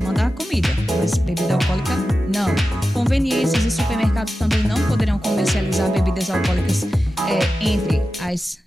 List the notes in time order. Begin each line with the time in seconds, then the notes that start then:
Already playing: A3 B3 C#4 E4 G#4
0.04 high conga, shaker
0.15 A3 B3 C#4 E4 G#4, kick, high conga, shaker
0.28 shaker
0.40 open hi-hat, shaker
0.53 E2, shaker
0.64 kick, clap, shaker
0.78 A2, high conga, shaker
0.88 E2 A3 B3 C#4 E4 G#4, open hi-hat, shaker
1.02 A2, shaker
1.13 E2, kick, shaker
1.26 low conga, shaker
1.37 F#3 B3 D#4 E4 G#4, open hi-hat, shaker
1.50 C#3 F#3 B3 D#4 E4 F#4, shaker
1.61 kick, clap, shaker
1.75 shaker
1.85 E2 F#3 B3 D#4 E4 G#4, open hi-hat, shaker
1.98 high conga, shaker
2.09 A3 B3 C#4 E4 F#4, kick, shaker
2.22 shaker
2.33 open hi-hat, shaker
2.46 F#2 A3 B3 C#4 E4 G#4, shaker
2.58 kick, clap, shaker
2.71 F#2 A3 B3 C#4 E4 G#4, shaker
2.82 G#2, open hi-hat, shaker
2.95 G#2, shaker
3.06 G#2, kick, shaker
3.19 low conga, shaker
3.30 F#3 B3 D#4 E4 G#4, open hi-hat, shaker
3.43 E3 F#3 B3 D#4 E4 B4, shaker
3.55 kick, clap, shaker
3.79 A2 A3 B3 C#4 E4 G#4, kick, clap, open hi-hat, shaker
3.92 high conga, shaker
4.03 A3 B3 C#4 E4 G#4, kick, high conga, shaker
4.16 shaker
4.27 open hi-hat, shaker
4.40 E2, shaker
4.51 kick, clap, shaker
4.64 A2, high conga, shaker
4.75 E2 A3 B3 C#4 E4 G#4, open hi-hat, shaker
4.88 A2, low conga, shaker
5.00 E2, kick, shaker
5.13 low conga, shaker
5.23 F#3 B3 D#4 E4 G#4, open hi-hat, shaker
5.37 C#3 F#3 B3 D#4 E4 F#4, shaker
5.48 kick, clap, shaker
5.62 shaker
5.72 E2 F#3 B3 D#4 E4 G#4, open hi-hat, shaker
5.85 high conga, shaker
5.96 A3 B3 C#4 E4 F#4, kick, shaker
6.10 shaker
6.21 open hi-hat, shaker
6.33 F#2 A3 B3 C#4 E4 G#4, shaker
6.45 kick, clap, shaker
6.58 F#2 A3 B3 C#4 E4 G#4, shaker
6.68 G#2, open hi-hat, shaker
6.82 G#2, shaker
6.93 G#2, kick, shaker
7.06 low conga, shaker
7.17 F#3 B3 D#4 E4 G#4, open hi-hat, shaker
7.30 E3 F#3 B3 D#4 E4 B4, shaker
7.41 kick, clap, shaker
7.55 shaker
7.65 A2 A3 B3 C#4 E4 G#4, kick, open hi-hat, shaker
7.79 high conga, shaker
7.89 A3 B3 C#4 E4 G#4, kick, high conga, shaker
8.03 shaker
8.14 open hi-hat, shaker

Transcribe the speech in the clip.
mandar comida, mas bebida alcoólica não. Conveniências e supermercados também não poderão comercializar bebidas alcoólicas eh, entre as